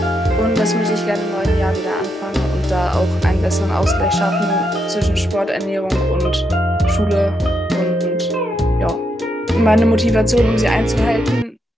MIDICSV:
0, 0, Header, 1, 8, 480
1, 0, Start_track
1, 0, Tempo, 595238
1, 1164, Time_signature, 12, 3, 24, 8
1, 9211, End_track
2, 0, Start_track
2, 0, Title_t, "Clean electric guitar"
2, 0, Program_c, 0, 27
2, 20, Note_on_c, 0, 77, 83
2, 226, Note_off_c, 0, 77, 0
2, 247, Note_on_c, 0, 72, 88
2, 459, Note_off_c, 0, 72, 0
2, 504, Note_on_c, 0, 68, 85
2, 707, Note_on_c, 0, 65, 74
2, 708, Note_off_c, 0, 68, 0
2, 1161, Note_off_c, 0, 65, 0
2, 1192, Note_on_c, 0, 69, 99
2, 1644, Note_off_c, 0, 69, 0
2, 3115, Note_on_c, 0, 77, 97
2, 3216, Note_off_c, 0, 77, 0
2, 3227, Note_on_c, 0, 80, 83
2, 3332, Note_off_c, 0, 80, 0
2, 3368, Note_on_c, 0, 77, 89
2, 3463, Note_off_c, 0, 77, 0
2, 3485, Note_on_c, 0, 77, 95
2, 3581, Note_off_c, 0, 77, 0
2, 3628, Note_on_c, 0, 80, 89
2, 3713, Note_off_c, 0, 80, 0
2, 3735, Note_on_c, 0, 77, 89
2, 3826, Note_off_c, 0, 77, 0
2, 3834, Note_on_c, 0, 75, 105
2, 4052, Note_off_c, 0, 75, 0
2, 4802, Note_on_c, 0, 72, 85
2, 5007, Note_off_c, 0, 72, 0
2, 5040, Note_on_c, 0, 75, 93
2, 5258, Note_off_c, 0, 75, 0
2, 5262, Note_on_c, 0, 77, 99
2, 5477, Note_off_c, 0, 77, 0
2, 5520, Note_on_c, 0, 75, 94
2, 5996, Note_off_c, 0, 75, 0
2, 6013, Note_on_c, 0, 75, 92
2, 6235, Note_off_c, 0, 75, 0
2, 6243, Note_on_c, 0, 72, 77
2, 6718, Note_off_c, 0, 72, 0
2, 6724, Note_on_c, 0, 68, 80
2, 7431, Note_off_c, 0, 68, 0
2, 7435, Note_on_c, 0, 70, 75
2, 7665, Note_off_c, 0, 70, 0
2, 7668, Note_on_c, 0, 72, 73
2, 8588, Note_off_c, 0, 72, 0
2, 8588, Note_on_c, 0, 70, 73
2, 9067, Note_off_c, 0, 70, 0
2, 9211, End_track
3, 0, Start_track
3, 0, Title_t, "Electric slide guitar"
3, 0, Program_c, 1, 29
3, 8370, Note_on_c, 1, 70, 83
3, 8381, Note_on_c, 1, 74, 90
3, 8607, Note_off_c, 1, 74, 0
3, 8608, Note_off_c, 1, 70, 0
3, 8610, Note_on_c, 1, 68, 71
3, 8615, Note_on_c, 1, 72, 77
3, 8832, Note_off_c, 1, 68, 0
3, 8843, Note_off_c, 1, 72, 0
3, 8848, Note_on_c, 1, 62, 63
3, 8855, Note_on_c, 1, 70, 73
3, 9071, Note_off_c, 1, 62, 0
3, 9081, Note_off_c, 1, 70, 0
3, 9090, Note_on_c, 1, 70, 90
3, 9211, Note_off_c, 1, 70, 0
3, 9211, End_track
4, 0, Start_track
4, 0, Title_t, "Tine electric piano"
4, 0, Program_c, 2, 4
4, 0, Note_on_c, 2, 63, 64
4, 0, Note_on_c, 2, 67, 62
4, 0, Note_on_c, 2, 69, 57
4, 0, Note_on_c, 2, 72, 68
4, 140, Note_off_c, 2, 63, 0
4, 140, Note_off_c, 2, 69, 0
4, 141, Note_off_c, 2, 67, 0
4, 144, Note_off_c, 2, 72, 0
4, 203, Note_on_c, 2, 63, 58
4, 203, Note_on_c, 2, 69, 57
4, 207, Note_on_c, 2, 67, 57
4, 212, Note_on_c, 2, 72, 68
4, 384, Note_off_c, 2, 63, 0
4, 384, Note_off_c, 2, 69, 0
4, 385, Note_off_c, 2, 67, 0
4, 388, Note_off_c, 2, 72, 0
4, 437, Note_on_c, 2, 63, 57
4, 437, Note_on_c, 2, 67, 55
4, 445, Note_on_c, 2, 72, 65
4, 446, Note_on_c, 2, 69, 54
4, 620, Note_off_c, 2, 67, 0
4, 621, Note_off_c, 2, 63, 0
4, 625, Note_off_c, 2, 69, 0
4, 625, Note_off_c, 2, 72, 0
4, 684, Note_on_c, 2, 63, 56
4, 686, Note_on_c, 2, 67, 49
4, 689, Note_on_c, 2, 69, 52
4, 692, Note_on_c, 2, 75, 61
4, 864, Note_off_c, 2, 63, 0
4, 865, Note_off_c, 2, 67, 0
4, 867, Note_off_c, 2, 69, 0
4, 868, Note_off_c, 2, 75, 0
4, 923, Note_on_c, 2, 63, 57
4, 924, Note_on_c, 2, 67, 57
4, 925, Note_on_c, 2, 69, 52
4, 926, Note_on_c, 2, 72, 61
4, 1103, Note_off_c, 2, 63, 0
4, 1104, Note_off_c, 2, 67, 0
4, 1105, Note_off_c, 2, 69, 0
4, 1105, Note_off_c, 2, 72, 0
4, 1172, Note_on_c, 2, 63, 70
4, 1173, Note_on_c, 2, 69, 66
4, 1176, Note_on_c, 2, 67, 62
4, 1182, Note_on_c, 2, 75, 73
4, 1348, Note_off_c, 2, 63, 0
4, 1349, Note_off_c, 2, 69, 0
4, 1350, Note_off_c, 2, 67, 0
4, 1353, Note_off_c, 2, 75, 0
4, 1419, Note_on_c, 2, 67, 53
4, 1419, Note_on_c, 2, 69, 54
4, 1420, Note_on_c, 2, 63, 64
4, 1423, Note_on_c, 2, 72, 62
4, 1591, Note_off_c, 2, 69, 0
4, 1592, Note_off_c, 2, 63, 0
4, 1592, Note_off_c, 2, 67, 0
4, 1594, Note_off_c, 2, 72, 0
4, 1645, Note_on_c, 2, 63, 58
4, 1647, Note_on_c, 2, 69, 52
4, 1649, Note_on_c, 2, 67, 55
4, 1649, Note_on_c, 2, 74, 62
4, 1825, Note_off_c, 2, 63, 0
4, 1825, Note_off_c, 2, 69, 0
4, 1826, Note_off_c, 2, 67, 0
4, 1826, Note_off_c, 2, 74, 0
4, 1881, Note_on_c, 2, 63, 71
4, 1882, Note_on_c, 2, 67, 64
4, 1887, Note_on_c, 2, 69, 64
4, 1889, Note_on_c, 2, 72, 77
4, 2063, Note_off_c, 2, 63, 0
4, 2063, Note_off_c, 2, 67, 0
4, 2065, Note_off_c, 2, 69, 0
4, 2066, Note_off_c, 2, 72, 0
4, 2118, Note_on_c, 2, 69, 69
4, 2119, Note_on_c, 2, 63, 71
4, 2123, Note_on_c, 2, 67, 64
4, 2125, Note_on_c, 2, 74, 73
4, 2301, Note_off_c, 2, 63, 0
4, 2301, Note_off_c, 2, 69, 0
4, 2303, Note_off_c, 2, 67, 0
4, 2304, Note_off_c, 2, 74, 0
4, 2368, Note_on_c, 2, 63, 69
4, 2372, Note_on_c, 2, 67, 66
4, 2375, Note_on_c, 2, 72, 80
4, 2376, Note_on_c, 2, 69, 67
4, 2546, Note_off_c, 2, 63, 0
4, 2548, Note_off_c, 2, 67, 0
4, 2549, Note_off_c, 2, 72, 0
4, 2550, Note_off_c, 2, 69, 0
4, 2592, Note_on_c, 2, 63, 73
4, 2594, Note_on_c, 2, 67, 66
4, 2598, Note_on_c, 2, 69, 65
4, 2598, Note_on_c, 2, 72, 73
4, 2778, Note_off_c, 2, 63, 0
4, 2779, Note_off_c, 2, 67, 0
4, 2781, Note_off_c, 2, 69, 0
4, 2781, Note_off_c, 2, 72, 0
4, 2828, Note_on_c, 2, 63, 77
4, 2833, Note_on_c, 2, 67, 75
4, 2838, Note_on_c, 2, 69, 66
4, 2838, Note_on_c, 2, 74, 87
4, 3016, Note_off_c, 2, 63, 0
4, 3018, Note_off_c, 2, 67, 0
4, 3021, Note_off_c, 2, 69, 0
4, 3021, Note_off_c, 2, 74, 0
4, 3063, Note_on_c, 2, 63, 66
4, 3066, Note_on_c, 2, 69, 61
4, 3069, Note_on_c, 2, 67, 53
4, 3077, Note_on_c, 2, 72, 67
4, 3253, Note_off_c, 2, 63, 0
4, 3255, Note_off_c, 2, 69, 0
4, 3256, Note_off_c, 2, 67, 0
4, 3260, Note_off_c, 2, 72, 0
4, 3328, Note_on_c, 2, 63, 55
4, 3328, Note_on_c, 2, 67, 58
4, 3334, Note_on_c, 2, 69, 55
4, 3338, Note_on_c, 2, 72, 66
4, 3506, Note_off_c, 2, 63, 0
4, 3506, Note_off_c, 2, 67, 0
4, 3509, Note_off_c, 2, 69, 0
4, 3511, Note_off_c, 2, 72, 0
4, 3565, Note_on_c, 2, 63, 56
4, 3566, Note_on_c, 2, 67, 52
4, 3570, Note_on_c, 2, 69, 49
4, 3577, Note_on_c, 2, 74, 62
4, 3744, Note_off_c, 2, 63, 0
4, 3745, Note_off_c, 2, 67, 0
4, 3747, Note_off_c, 2, 69, 0
4, 3750, Note_off_c, 2, 74, 0
4, 3810, Note_on_c, 2, 67, 56
4, 3812, Note_on_c, 2, 69, 57
4, 3814, Note_on_c, 2, 63, 61
4, 3822, Note_on_c, 2, 72, 64
4, 3987, Note_off_c, 2, 67, 0
4, 3988, Note_off_c, 2, 69, 0
4, 3989, Note_off_c, 2, 63, 0
4, 3993, Note_off_c, 2, 72, 0
4, 4050, Note_on_c, 2, 67, 57
4, 4053, Note_on_c, 2, 63, 61
4, 4055, Note_on_c, 2, 69, 54
4, 4055, Note_on_c, 2, 72, 69
4, 4227, Note_off_c, 2, 67, 0
4, 4228, Note_off_c, 2, 63, 0
4, 4229, Note_off_c, 2, 69, 0
4, 4229, Note_off_c, 2, 72, 0
4, 4290, Note_on_c, 2, 63, 63
4, 4290, Note_on_c, 2, 69, 58
4, 4291, Note_on_c, 2, 67, 60
4, 4298, Note_on_c, 2, 75, 72
4, 4467, Note_off_c, 2, 63, 0
4, 4467, Note_off_c, 2, 67, 0
4, 4467, Note_off_c, 2, 69, 0
4, 4471, Note_off_c, 2, 75, 0
4, 4513, Note_on_c, 2, 63, 62
4, 4515, Note_on_c, 2, 67, 55
4, 4516, Note_on_c, 2, 69, 54
4, 4516, Note_on_c, 2, 74, 69
4, 4698, Note_off_c, 2, 63, 0
4, 4699, Note_off_c, 2, 67, 0
4, 4700, Note_off_c, 2, 69, 0
4, 4700, Note_off_c, 2, 74, 0
4, 4755, Note_on_c, 2, 63, 54
4, 4759, Note_on_c, 2, 67, 47
4, 4762, Note_on_c, 2, 75, 61
4, 4765, Note_on_c, 2, 69, 44
4, 4939, Note_off_c, 2, 63, 0
4, 4942, Note_off_c, 2, 67, 0
4, 4943, Note_off_c, 2, 75, 0
4, 4944, Note_off_c, 2, 69, 0
4, 5005, Note_on_c, 2, 63, 52
4, 5012, Note_on_c, 2, 67, 47
4, 5016, Note_on_c, 2, 69, 48
4, 5018, Note_on_c, 2, 72, 59
4, 5184, Note_off_c, 2, 63, 0
4, 5188, Note_off_c, 2, 67, 0
4, 5190, Note_off_c, 2, 69, 0
4, 5191, Note_off_c, 2, 72, 0
4, 5245, Note_on_c, 2, 63, 52
4, 5247, Note_on_c, 2, 67, 49
4, 5249, Note_on_c, 2, 72, 64
4, 5254, Note_on_c, 2, 69, 48
4, 5424, Note_off_c, 2, 63, 0
4, 5425, Note_off_c, 2, 67, 0
4, 5427, Note_off_c, 2, 72, 0
4, 5429, Note_off_c, 2, 69, 0
4, 5487, Note_on_c, 2, 67, 48
4, 5488, Note_on_c, 2, 63, 53
4, 5488, Note_on_c, 2, 74, 61
4, 5489, Note_on_c, 2, 69, 46
4, 5666, Note_off_c, 2, 63, 0
4, 5666, Note_off_c, 2, 67, 0
4, 5666, Note_off_c, 2, 74, 0
4, 5667, Note_off_c, 2, 69, 0
4, 5724, Note_on_c, 2, 67, 52
4, 5725, Note_on_c, 2, 63, 57
4, 5730, Note_on_c, 2, 69, 52
4, 5736, Note_on_c, 2, 75, 64
4, 5904, Note_off_c, 2, 67, 0
4, 5905, Note_off_c, 2, 63, 0
4, 5907, Note_off_c, 2, 69, 0
4, 5910, Note_off_c, 2, 75, 0
4, 5974, Note_on_c, 2, 63, 56
4, 5975, Note_on_c, 2, 67, 50
4, 5981, Note_on_c, 2, 69, 50
4, 5982, Note_on_c, 2, 72, 64
4, 6149, Note_off_c, 2, 63, 0
4, 6150, Note_off_c, 2, 67, 0
4, 6153, Note_off_c, 2, 69, 0
4, 6153, Note_off_c, 2, 72, 0
4, 6209, Note_on_c, 2, 63, 52
4, 6214, Note_on_c, 2, 69, 49
4, 6216, Note_on_c, 2, 67, 46
4, 6216, Note_on_c, 2, 72, 59
4, 6387, Note_off_c, 2, 63, 0
4, 6390, Note_off_c, 2, 67, 0
4, 6390, Note_off_c, 2, 69, 0
4, 6390, Note_off_c, 2, 72, 0
4, 6451, Note_on_c, 2, 67, 43
4, 6453, Note_on_c, 2, 63, 49
4, 6455, Note_on_c, 2, 72, 59
4, 6456, Note_on_c, 2, 69, 42
4, 6628, Note_off_c, 2, 67, 0
4, 6629, Note_off_c, 2, 63, 0
4, 6630, Note_off_c, 2, 69, 0
4, 6630, Note_off_c, 2, 72, 0
4, 6689, Note_on_c, 2, 67, 49
4, 6689, Note_on_c, 2, 69, 47
4, 6690, Note_on_c, 2, 63, 54
4, 6700, Note_on_c, 2, 75, 59
4, 6867, Note_off_c, 2, 67, 0
4, 6867, Note_off_c, 2, 69, 0
4, 6868, Note_off_c, 2, 63, 0
4, 6872, Note_off_c, 2, 75, 0
4, 6936, Note_on_c, 2, 62, 60
4, 6936, Note_on_c, 2, 65, 59
4, 6943, Note_on_c, 2, 68, 56
4, 6945, Note_on_c, 2, 72, 68
4, 7111, Note_off_c, 2, 62, 0
4, 7111, Note_off_c, 2, 65, 0
4, 7114, Note_off_c, 2, 68, 0
4, 7115, Note_off_c, 2, 72, 0
4, 7183, Note_on_c, 2, 65, 45
4, 7185, Note_on_c, 2, 68, 50
4, 7186, Note_on_c, 2, 62, 52
4, 7188, Note_on_c, 2, 72, 60
4, 7354, Note_off_c, 2, 65, 0
4, 7355, Note_off_c, 2, 68, 0
4, 7356, Note_off_c, 2, 62, 0
4, 7357, Note_off_c, 2, 72, 0
4, 7424, Note_on_c, 2, 62, 54
4, 7425, Note_on_c, 2, 65, 47
4, 7426, Note_on_c, 2, 72, 52
4, 7427, Note_on_c, 2, 68, 48
4, 7595, Note_off_c, 2, 62, 0
4, 7595, Note_off_c, 2, 65, 0
4, 7596, Note_off_c, 2, 68, 0
4, 7596, Note_off_c, 2, 72, 0
4, 7656, Note_on_c, 2, 62, 53
4, 7660, Note_on_c, 2, 65, 47
4, 7660, Note_on_c, 2, 68, 49
4, 7661, Note_on_c, 2, 72, 57
4, 7831, Note_off_c, 2, 62, 0
4, 7833, Note_off_c, 2, 65, 0
4, 7833, Note_off_c, 2, 68, 0
4, 7834, Note_off_c, 2, 72, 0
4, 7888, Note_on_c, 2, 62, 53
4, 7888, Note_on_c, 2, 65, 45
4, 7890, Note_on_c, 2, 74, 61
4, 7896, Note_on_c, 2, 68, 46
4, 8067, Note_off_c, 2, 62, 0
4, 8067, Note_off_c, 2, 65, 0
4, 8068, Note_off_c, 2, 74, 0
4, 8071, Note_off_c, 2, 68, 0
4, 8122, Note_on_c, 2, 62, 54
4, 8123, Note_on_c, 2, 65, 51
4, 8125, Note_on_c, 2, 68, 49
4, 8126, Note_on_c, 2, 72, 60
4, 8304, Note_off_c, 2, 62, 0
4, 8305, Note_off_c, 2, 65, 0
4, 8306, Note_off_c, 2, 68, 0
4, 8306, Note_off_c, 2, 72, 0
4, 8362, Note_on_c, 2, 62, 64
4, 8364, Note_on_c, 2, 65, 60
4, 8371, Note_on_c, 2, 68, 59
4, 8375, Note_on_c, 2, 70, 71
4, 8544, Note_off_c, 2, 62, 0
4, 8546, Note_off_c, 2, 65, 0
4, 8549, Note_off_c, 2, 68, 0
4, 8551, Note_off_c, 2, 70, 0
4, 8606, Note_on_c, 2, 65, 63
4, 8607, Note_on_c, 2, 62, 70
4, 8610, Note_on_c, 2, 68, 61
4, 8614, Note_on_c, 2, 70, 76
4, 8787, Note_off_c, 2, 62, 0
4, 8787, Note_off_c, 2, 65, 0
4, 8789, Note_off_c, 2, 68, 0
4, 8791, Note_off_c, 2, 70, 0
4, 8851, Note_on_c, 2, 68, 62
4, 8852, Note_on_c, 2, 62, 65
4, 8852, Note_on_c, 2, 72, 75
4, 8855, Note_on_c, 2, 65, 60
4, 9030, Note_off_c, 2, 62, 0
4, 9030, Note_off_c, 2, 68, 0
4, 9030, Note_off_c, 2, 72, 0
4, 9031, Note_off_c, 2, 65, 0
4, 9083, Note_on_c, 2, 65, 59
4, 9084, Note_on_c, 2, 62, 59
4, 9085, Note_on_c, 2, 72, 68
4, 9087, Note_on_c, 2, 68, 54
4, 9211, Note_off_c, 2, 62, 0
4, 9211, Note_off_c, 2, 65, 0
4, 9211, Note_off_c, 2, 68, 0
4, 9211, Note_off_c, 2, 72, 0
4, 9211, End_track
5, 0, Start_track
5, 0, Title_t, "Tonewheel organ"
5, 0, Program_c, 3, 16
5, 0, Note_on_c, 3, 63, 67
5, 0, Note_on_c, 3, 65, 67
5, 0, Note_on_c, 3, 67, 71
5, 0, Note_on_c, 3, 69, 76
5, 1128, Note_off_c, 3, 67, 0
5, 1128, Note_off_c, 3, 69, 0
5, 1129, Note_off_c, 3, 63, 0
5, 1129, Note_off_c, 3, 65, 0
5, 1166, Note_on_c, 3, 67, 66
5, 1167, Note_on_c, 3, 65, 66
5, 1167, Note_on_c, 3, 69, 69
5, 1169, Note_on_c, 3, 75, 68
5, 4015, Note_off_c, 3, 67, 0
5, 4016, Note_off_c, 3, 65, 0
5, 4016, Note_off_c, 3, 69, 0
5, 4017, Note_off_c, 3, 75, 0
5, 4047, Note_on_c, 3, 65, 60
5, 4047, Note_on_c, 3, 69, 64
5, 4048, Note_on_c, 3, 67, 61
5, 4050, Note_on_c, 3, 63, 64
5, 6898, Note_off_c, 3, 65, 0
5, 6898, Note_off_c, 3, 67, 0
5, 6898, Note_off_c, 3, 69, 0
5, 6900, Note_off_c, 3, 63, 0
5, 6914, Note_on_c, 3, 70, 67
5, 6917, Note_on_c, 3, 62, 66
5, 6922, Note_on_c, 3, 68, 64
5, 6923, Note_on_c, 3, 60, 58
5, 9211, Note_off_c, 3, 60, 0
5, 9211, Note_off_c, 3, 62, 0
5, 9211, Note_off_c, 3, 68, 0
5, 9211, Note_off_c, 3, 70, 0
5, 9211, End_track
6, 0, Start_track
6, 0, Title_t, "Horn section"
6, 0, Program_c, 4, 61
6, 0, Note_on_c, 4, 57, 71
6, 0, Note_on_c, 4, 63, 71
6, 0, Note_on_c, 4, 67, 89
6, 4007, Note_off_c, 4, 57, 0
6, 4008, Note_off_c, 4, 63, 0
6, 4012, Note_off_c, 4, 67, 0
6, 9211, End_track
7, 0, Start_track
7, 0, Title_t, "Fingered electric bass"
7, 0, Program_c, 5, 33
7, 0, Note_on_c, 5, 41, 98
7, 410, Note_off_c, 5, 41, 0
7, 452, Note_on_c, 5, 53, 87
7, 1136, Note_off_c, 5, 53, 0
7, 1170, Note_on_c, 5, 41, 97
7, 1388, Note_off_c, 5, 41, 0
7, 1895, Note_on_c, 5, 36, 84
7, 2337, Note_off_c, 5, 36, 0
7, 2364, Note_on_c, 5, 41, 84
7, 2585, Note_off_c, 5, 41, 0
7, 2603, Note_on_c, 5, 41, 100
7, 3291, Note_off_c, 5, 41, 0
7, 3335, Note_on_c, 5, 53, 98
7, 4017, Note_off_c, 5, 53, 0
7, 4045, Note_on_c, 5, 41, 83
7, 4265, Note_off_c, 5, 41, 0
7, 4765, Note_on_c, 5, 36, 83
7, 5212, Note_off_c, 5, 36, 0
7, 5237, Note_on_c, 5, 41, 80
7, 5461, Note_off_c, 5, 41, 0
7, 5482, Note_on_c, 5, 41, 88
7, 6171, Note_off_c, 5, 41, 0
7, 6206, Note_on_c, 5, 53, 86
7, 6894, Note_off_c, 5, 53, 0
7, 6932, Note_on_c, 5, 34, 87
7, 7150, Note_off_c, 5, 34, 0
7, 7654, Note_on_c, 5, 41, 82
7, 8098, Note_off_c, 5, 41, 0
7, 8128, Note_on_c, 5, 34, 77
7, 8348, Note_off_c, 5, 34, 0
7, 8363, Note_on_c, 5, 34, 94
7, 9053, Note_off_c, 5, 34, 0
7, 9093, Note_on_c, 5, 46, 79
7, 9211, Note_off_c, 5, 46, 0
7, 9211, End_track
8, 0, Start_track
8, 0, Title_t, "Drums"
8, 205, Note_on_c, 9, 36, 82
8, 205, Note_on_c, 9, 51, 64
8, 285, Note_off_c, 9, 36, 0
8, 286, Note_off_c, 9, 51, 0
8, 449, Note_on_c, 9, 51, 88
8, 462, Note_on_c, 9, 38, 108
8, 529, Note_off_c, 9, 51, 0
8, 543, Note_off_c, 9, 38, 0
8, 688, Note_on_c, 9, 51, 66
8, 769, Note_off_c, 9, 51, 0
8, 930, Note_on_c, 9, 51, 66
8, 1011, Note_off_c, 9, 51, 0
8, 1167, Note_on_c, 9, 51, 84
8, 1169, Note_on_c, 9, 36, 112
8, 1248, Note_off_c, 9, 51, 0
8, 1250, Note_off_c, 9, 36, 0
8, 1411, Note_on_c, 9, 51, 67
8, 1492, Note_off_c, 9, 51, 0
8, 1648, Note_on_c, 9, 51, 65
8, 1729, Note_off_c, 9, 51, 0
8, 1889, Note_on_c, 9, 51, 84
8, 1903, Note_on_c, 9, 38, 107
8, 1970, Note_off_c, 9, 51, 0
8, 1983, Note_off_c, 9, 38, 0
8, 2127, Note_on_c, 9, 51, 60
8, 2207, Note_off_c, 9, 51, 0
8, 2363, Note_on_c, 9, 51, 68
8, 2444, Note_off_c, 9, 51, 0
8, 2597, Note_on_c, 9, 51, 80
8, 2607, Note_on_c, 9, 36, 116
8, 2678, Note_off_c, 9, 51, 0
8, 2688, Note_off_c, 9, 36, 0
8, 2842, Note_on_c, 9, 51, 55
8, 2922, Note_off_c, 9, 51, 0
8, 3088, Note_on_c, 9, 36, 86
8, 3088, Note_on_c, 9, 51, 64
8, 3169, Note_off_c, 9, 36, 0
8, 3169, Note_off_c, 9, 51, 0
8, 3326, Note_on_c, 9, 51, 80
8, 3407, Note_off_c, 9, 51, 0
8, 3566, Note_on_c, 9, 51, 60
8, 3646, Note_off_c, 9, 51, 0
8, 3806, Note_on_c, 9, 51, 64
8, 3887, Note_off_c, 9, 51, 0
8, 4045, Note_on_c, 9, 42, 83
8, 4046, Note_on_c, 9, 36, 102
8, 4126, Note_off_c, 9, 36, 0
8, 4126, Note_off_c, 9, 42, 0
8, 4279, Note_on_c, 9, 42, 66
8, 4360, Note_off_c, 9, 42, 0
8, 4521, Note_on_c, 9, 42, 63
8, 4601, Note_off_c, 9, 42, 0
8, 4759, Note_on_c, 9, 42, 81
8, 4773, Note_on_c, 9, 38, 96
8, 4840, Note_off_c, 9, 42, 0
8, 4854, Note_off_c, 9, 38, 0
8, 5002, Note_on_c, 9, 42, 59
8, 5083, Note_off_c, 9, 42, 0
8, 5243, Note_on_c, 9, 42, 60
8, 5324, Note_off_c, 9, 42, 0
8, 5482, Note_on_c, 9, 42, 76
8, 5487, Note_on_c, 9, 36, 105
8, 5562, Note_off_c, 9, 42, 0
8, 5567, Note_off_c, 9, 36, 0
8, 5734, Note_on_c, 9, 42, 53
8, 5815, Note_off_c, 9, 42, 0
8, 5968, Note_on_c, 9, 36, 72
8, 5971, Note_on_c, 9, 42, 52
8, 5984, Note_on_c, 9, 38, 28
8, 6048, Note_off_c, 9, 36, 0
8, 6051, Note_off_c, 9, 42, 0
8, 6065, Note_off_c, 9, 38, 0
8, 6209, Note_on_c, 9, 42, 74
8, 6223, Note_on_c, 9, 38, 100
8, 6290, Note_off_c, 9, 42, 0
8, 6303, Note_off_c, 9, 38, 0
8, 6456, Note_on_c, 9, 42, 53
8, 6537, Note_off_c, 9, 42, 0
8, 6696, Note_on_c, 9, 42, 52
8, 6776, Note_off_c, 9, 42, 0
8, 6926, Note_on_c, 9, 42, 76
8, 6929, Note_on_c, 9, 36, 110
8, 7006, Note_off_c, 9, 42, 0
8, 7010, Note_off_c, 9, 36, 0
8, 7169, Note_on_c, 9, 42, 61
8, 7250, Note_off_c, 9, 42, 0
8, 7415, Note_on_c, 9, 42, 64
8, 7495, Note_off_c, 9, 42, 0
8, 7643, Note_on_c, 9, 42, 74
8, 7657, Note_on_c, 9, 38, 101
8, 7723, Note_off_c, 9, 42, 0
8, 7737, Note_off_c, 9, 38, 0
8, 7885, Note_on_c, 9, 42, 64
8, 7966, Note_off_c, 9, 42, 0
8, 8133, Note_on_c, 9, 42, 64
8, 8213, Note_off_c, 9, 42, 0
8, 8367, Note_on_c, 9, 42, 91
8, 8369, Note_on_c, 9, 36, 104
8, 8447, Note_off_c, 9, 42, 0
8, 8449, Note_off_c, 9, 36, 0
8, 8610, Note_on_c, 9, 42, 57
8, 8691, Note_off_c, 9, 42, 0
8, 8849, Note_on_c, 9, 36, 67
8, 8850, Note_on_c, 9, 42, 56
8, 8929, Note_off_c, 9, 36, 0
8, 8930, Note_off_c, 9, 42, 0
8, 9080, Note_on_c, 9, 42, 79
8, 9093, Note_on_c, 9, 38, 93
8, 9160, Note_off_c, 9, 42, 0
8, 9174, Note_off_c, 9, 38, 0
8, 9211, End_track
0, 0, End_of_file